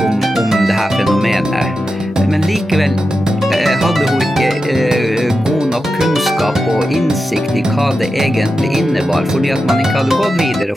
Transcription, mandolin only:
0.21 0.35 G5 medium
0.21 0.24 A5 medium
0.36 0.49 F5 medium
0.52 0.94 E5 medium
0.92 1.05 D5 medium
1.07 1.85 C5 medium
3.42 3.52 C#5 medium
3.53 3.66 D5 medium
3.66 3.80 E5 medium
3.82 3.95 D5 medium
3.95 4.07 E5 medium
4.07 4.20 F#5 medium
4.21 4.35 A5 medium
4.36 4.49 G5 medium
4.51 4.58 E5 medium
5.84 5.99 A#4 medium
6.01 6.14 B4 medium
6.16 6.28 D5 medium
6.26 6.39 G5 medium
6.39 6.54 F5 medium
6.56 8.16 F#5 medium
9.69 9.83 F5 medium
9.84 9.98 F#5 medium
9.99 10.10 A4 medium
10.11 10.24 C5 medium
10.23 10.38 E5 medium
10.39 10.52 F#5 medium
10.54 10.63 E5 medium

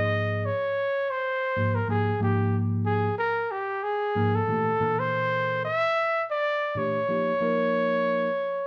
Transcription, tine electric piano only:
0.00 0.48 G#2 medium
0.00 0.48 F3 medium
0.00 0.48 A#3 medium
0.00 0.48 D#4 medium
0.00 0.49 G#4 medium
1.56 1.78 G#2 medium
1.56 1.79 F3 medium
1.56 1.79 A#3 medium
1.56 1.79 D#4 medium
1.56 1.79 G4 medium
1.88 2.10 G#2 medium
1.88 2.10 F3 medium
1.88 2.11 A#3 medium
1.88 2.11 D#4 medium
1.88 2.11 G4 medium
2.20 3.07 G#2 medium
2.20 3.07 F3 medium
2.20 3.07 A#3 medium
2.20 3.08 D#4 medium
2.20 3.08 G4 medium
4.15 4.38 G#2 medium
4.15 4.38 F3 medium
4.15 4.38 A#3 medium
4.15 4.38 D#4 medium
4.15 4.39 A#4 medium
4.48 4.70 A#2 medium
4.48 4.71 E3 medium
4.48 4.71 A3 medium
4.48 4.71 D4 medium
4.48 4.71 G4 medium
4.80 5.67 A#2 medium
4.80 5.67 E3 medium
4.80 5.67 D4 medium
4.80 5.67 A4 medium
4.80 5.68 A#4 medium
6.75 6.98 A#2 medium
6.75 6.98 E3 medium
6.75 6.98 A3 medium
6.75 6.98 D4 soft
6.75 6.99 G4 medium
7.08 7.31 F3 medium
7.08 7.31 A#3 medium
7.08 7.31 D#4 medium
7.08 7.32 G4 medium
7.41 8.27 F3 medium
7.41 8.27 A#3 medium
7.41 8.28 D#4 medium
7.41 8.28 A#4 medium

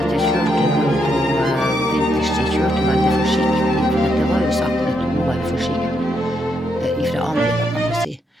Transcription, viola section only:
0.00 1.53 F3 medium
0.00 0.43 D4 medium
0.46 1.53 F4 soft
1.58 4.94 G3 medium
1.58 2.65 D#4 medium
2.69 7.09 C4 medium
4.98 7.09 A3 soft
7.35 7.61 A#3 soft
7.35 7.61 D4 medium

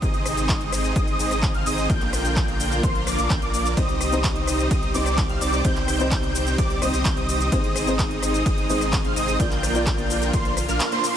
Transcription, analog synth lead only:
0.02 0.93 D#6 medium
0.96 1.17 D#6 loud
1.19 1.52 D#6 medium
1.54 1.63 F6 medium
1.66 1.87 D#6 loud
1.90 2.81 G6 loud
2.83 3.04 C6 loud
3.07 3.17 D6 loud
3.19 3.29 D6 medium
3.30 3.40 G6 medium
3.42 3.74 D6 medium
3.77 4.68 D#6 loud
4.71 4.92 D#6 medium
4.94 5.27 D6 medium
5.29 5.38 F6 medium
5.41 5.62 D6 loud
5.65 6.56 G6 loud
6.58 6.79 D6 loud
6.82 6.92 D#6 medium
6.94 7.04 D#6 medium
7.05 7.15 G6 medium
7.17 7.49 D#6 medium
7.52 8.43 D#6 loud
8.46 8.67 D#6 loud
8.69 9.02 D#6 medium
9.04 9.13 F6 medium
9.16 9.37 D#6 loud
9.40 10.31 G6 loud
10.33 10.54 C6 loud
10.69 10.85 F6 medium
10.92 11.17 C6 loud

